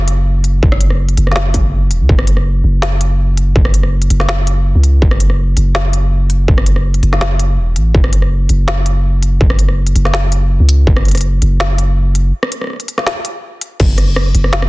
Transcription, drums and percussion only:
0.08 closed hi-hat
0.44 closed hi-hat
0.63 kick
0.72 cross-stick
0.81 closed hi-hat
0.90 cross-stick
1.09 closed hi-hat
1.17 closed hi-hat
1.27 cross-stick
1.32 snare
1.36 snare
1.54 kick, closed hi-hat
1.91 closed hi-hat
2.09 kick
2.19 cross-stick
2.27 closed hi-hat
2.37 cross-stick
2.82 snare
3.01 closed hi-hat
3.37 closed hi-hat
3.56 kick
3.65 cross-stick
3.74 closed hi-hat
3.83 cross-stick
4.02 closed hi-hat
4.10 closed hi-hat
4.20 cross-stick, snare
4.29 snare
4.47 closed hi-hat
4.83 closed hi-hat
5.02 kick
5.11 cross-stick
5.20 closed hi-hat
5.30 cross-stick
5.57 closed hi-hat
5.75 snare
5.93 closed hi-hat
6.30 closed hi-hat
6.48 kick
6.58 cross-stick
6.66 closed hi-hat
6.76 cross-stick
6.94 closed hi-hat
7.03 closed hi-hat
7.13 cross-stick, snare
7.21 snare
7.39 closed hi-hat
7.76 closed hi-hat
7.95 kick
8.04 cross-stick
8.13 closed hi-hat
8.22 cross-stick
8.49 closed hi-hat
8.68 snare
8.86 closed hi-hat
9.23 closed hi-hat
9.41 kick
9.50 cross-stick
9.59 closed hi-hat
9.69 cross-stick
9.87 closed hi-hat
9.96 closed hi-hat
10.05 cross-stick, snare
10.14 snare
10.32 closed hi-hat
10.69 closed hi-hat
10.87 kick
10.97 cross-stick
11.05 closed hi-hat
11.08 closed hi-hat
11.11 cross-stick, closed hi-hat
11.15 closed hi-hat
11.17 closed hi-hat
11.21 closed hi-hat
11.42 closed hi-hat
11.60 snare
11.78 closed hi-hat
12.15 closed hi-hat
12.43 cross-stick
12.52 closed hi-hat
12.61 cross-stick
12.64 cross-stick
12.67 cross-stick
12.70 cross-stick
12.73 cross-stick
12.76 cross-stick, closed hi-hat
12.88 closed hi-hat
12.98 cross-stick, snare
13.07 snare
13.25 closed hi-hat
13.61 closed hi-hat
13.80 kick, crash
13.98 cross-stick, closed hi-hat
14.16 cross-stick
14.35 closed hi-hat
14.44 cross-stick
14.53 snare
14.62 cross-stick

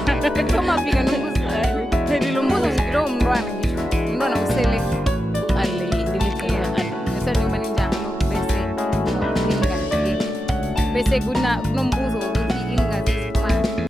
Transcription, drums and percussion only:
0.06 kick, closed hi-hat
0.21 closed hi-hat
0.35 closed hi-hat
0.49 kick, closed hi-hat
0.78 closed hi-hat
0.92 kick, closed hi-hat
1.07 snare
1.35 kick, closed hi-hat
1.49 snare, closed hi-hat
1.63 kick, closed hi-hat
1.92 kick, closed hi-hat
2.07 snare, closed hi-hat
2.21 snare
2.35 closed hi-hat
2.50 open hi-hat
2.63 closed hi-hat
2.78 kick, closed hi-hat
2.92 closed hi-hat
3.07 closed hi-hat
3.20 kick, closed hi-hat
3.35 snare
3.49 closed hi-hat
3.63 kick, closed hi-hat
3.77 snare, closed hi-hat
3.91 kick, closed hi-hat
4.06 closed hi-hat
4.20 closed hi-hat
4.35 snare, closed hi-hat
4.50 snare
4.64 kick
4.78 open hi-hat
4.92 closed hi-hat
5.06 kick, closed hi-hat
5.35 closed hi-hat
5.49 kick, closed hi-hat
5.64 snare
5.78 closed hi-hat
5.92 kick, closed hi-hat
6.06 closed hi-hat
6.21 kick, closed hi-hat
6.35 snare, closed hi-hat
6.49 kick, closed hi-hat
6.64 snare, closed hi-hat
6.78 snare
7.06 open hi-hat
7.20 closed hi-hat
7.35 kick, closed hi-hat
7.49 closed hi-hat
7.64 closed hi-hat
7.78 kick, snare, closed hi-hat
7.92 snare
8.20 kick, open hi-hat
8.35 snare, closed hi-hat
8.49 kick, closed hi-hat
8.78 closed hi-hat
8.93 closed hi-hat
9.07 snare
9.35 snare
9.50 snare
9.63 kick, crash
9.78 closed hi-hat
9.92 closed hi-hat
10.05 closed hi-hat
10.20 snare
10.35 closed hi-hat
10.48 kick, closed hi-hat
10.63 closed hi-hat
10.77 kick, closed hi-hat
11.06 kick, closed hi-hat
11.21 closed hi-hat
11.35 snare
11.50 closed hi-hat
11.64 closed hi-hat
11.78 closed hi-hat
11.92 kick, closed hi-hat
12.21 closed hi-hat
12.35 kick, snare, closed hi-hat
12.50 snare
12.78 kick, closed hi-hat
12.92 closed hi-hat
13.06 kick, closed hi-hat
13.22 closed hi-hat
13.35 kick, closed hi-hat
13.49 kick, snare, closed hi-hat
13.64 snare

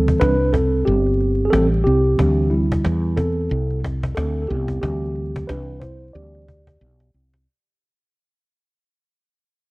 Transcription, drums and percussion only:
0.08 cajon bass
0.21 cajon slap
0.54 cajon bass
0.86 cajon slap
1.06 cajon slap
1.20 cajon slap
1.53 cajon slap
1.72 cajon slap
1.86 cajon slap
2.04 cajon slap
2.19 cajon bass
2.51 cajon slap
2.72 cajon bass
2.85 cajon slap
3.17 cajon bass
3.50 cajon slap
3.71 cajon slap
3.84 cajon bass
4.03 cajon bass
4.17 cajon slap
4.36 cajon slap
4.50 cajon slap
4.68 cajon bass
4.83 cajon bass
5.16 cajon slap
5.36 cajon bass
5.49 cajon slap
5.82 cajon bass
6.14 cajon slap
6.35 cajon slap
6.48 cajon bass
6.67 cajon bass
6.81 cajon slap
7.00 cajon slap
7.34 cajon slap

